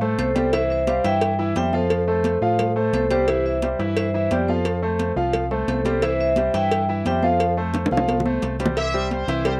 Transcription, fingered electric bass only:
Already playing: A2
0.18 C2
1.04 G2
1.56 F2
2.41 A2
2.93 C2
3.79 G2
4.31 F2
5.16 C2
5.68 C2
6.54 G2
7.05 F2
7.91 C2
8.42 C2
9.27 C2

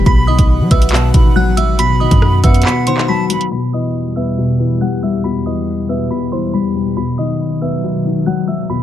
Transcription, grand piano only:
0.06 B2
0.28 D#3
0.71 B3
0.93 B2
1.14 D#3
1.36 F#3
1.57 F#3
1.79 B2
2.01 D#3
2.44 B3
2.66 B2
2.87 D#3
3.09 F#3
3.30 F#3
3.52 B2
3.73 E3
4.17 B3
4.38 B2
4.59 E3
4.81 G3
5.03 G3
5.24 B2
5.46 E3
5.89 B3
6.11 B2
6.32 E3
6.54 G3
6.75 G3
6.97 B2
7.18 D#3
7.62 B3
7.83 B2
8.05 D#3
8.27 F#3
8.48 F#3
8.69 B2

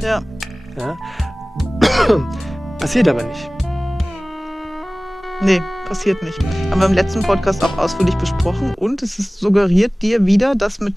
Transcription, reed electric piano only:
Already playing: C3 G3 B3 A4 D5 E5
0.81 B5
1.01 A5
1.21 G5
1.56 D3 A3
1.61 C4 E4
1.66 F3 E5
6.37 D3 B3
6.42 D4 G4
6.47 E5

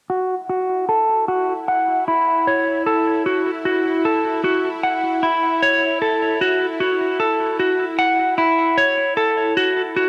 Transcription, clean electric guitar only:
0.10 F#4
0.49 F#4
0.89 A4
1.28 F#4
1.68 F#5
2.08 E4
2.47 C#5
2.86 A4
3.26 F#4
3.65 F#4
4.05 A4
4.44 F#4
4.83 F#5
5.23 E4
5.62 C#5
6.02 A4
6.41 F#4
6.80 F#4
7.20 A4
7.60 F#4
7.99 F#5
8.38 E4
8.78 C#5
9.17 A4
9.57 F#4
9.96 F#4

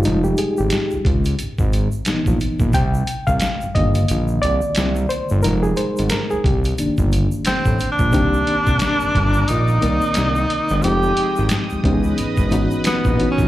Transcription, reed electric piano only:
Already playing: F4
0.04 G3 G#3 D#4
0.24 G4
0.39 G#4
0.58 G4
2.06 E3 B3 D#4
2.74 G5
3.27 F5
3.75 D3 D#3 A#3 D#5
4.42 D5
5.09 C5
5.43 G3 G#3 D#4 A#4
5.63 G#4
5.77 C5
6.11 A#4
6.31 G#4
6.45 G4
6.78 D#3 A#3 D4
8.12 D#3 A#3 C4 D4 G4
9.81 D#3 A#3 C4 A#4 D5
10.82 F3 G#3 C4 D#4 G4
11.83 E3 B3 C#4 D#4 G4
11.93 G#4
12.51 E3 B3 C#4 D#4 F#4
13.18 E3 B3 C#4 D#4 F#4

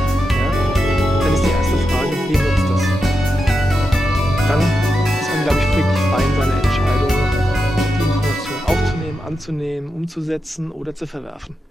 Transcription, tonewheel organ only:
0.52 F#3 E4 G#4 A4
0.76 F#3 E4 G#4 A4
1.67 F#3 E4 G#4 A4
1.89 F#3 E4 G#4 A4
2.00 F#3 E4 G#4 A4
2.12 F#3 E4 G#4 B4
2.35 D4 B4 C#5
3.70 D4 B4 C#5
3.93 D4 B4 D5
4.82 D4 B4 D5
5.06 D4 B4 C#5
5.17 D4 B4 C#5
5.28 D4 B4 C#5
5.51 D4 B4 D5
6.87 D4 B4 C#5
7.09 D4 B4 C#5
7.99 D4 B4 D5
8.22 D4 B4 D5
8.34 D4 B4 C#5
8.45 D4 B4 E5
8.68 F#3 E4 G#4 A4

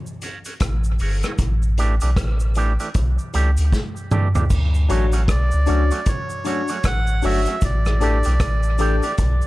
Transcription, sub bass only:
0.61 A1
1.01 G1
1.39 A1
2.03 B1
2.17 A1
2.96 B1
3.35 C#2
3.59 D2
4.51 D2
4.91 A1
5.29 B1
5.54 C#2
5.69 C#2
6.85 A1
7.24 G1
7.63 A1
8.26 B1
8.41 A1
9.19 B1

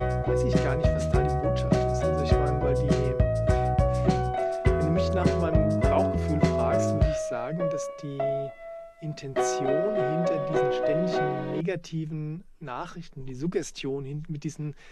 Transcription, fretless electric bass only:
Already playing: B1
0.26 B1
0.85 D#2
1.14 C#2
1.43 B1
1.73 B1
2.02 D#2
2.32 B1
2.61 B1
3.20 A1
3.49 B1
3.79 B1
4.66 E2
4.96 E2
5.55 G#2
5.84 F#2
6.14 E2
6.42 E2
6.71 G#2

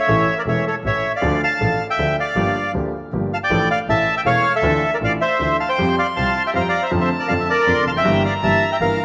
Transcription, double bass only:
0.08 A1
0.46 E1
0.84 A1
1.23 D2
1.60 A1
1.98 D2
2.36 G1
2.74 D2
3.13 G1
3.50 A1
3.88 A1
4.26 E1
4.62 D2
5.01 A1
5.40 D2
5.78 F2
6.17 C2
6.54 F2
6.92 F2
7.29 F2
7.67 F2
7.86 F1
8.05 G1
8.42 G1
8.80 G1

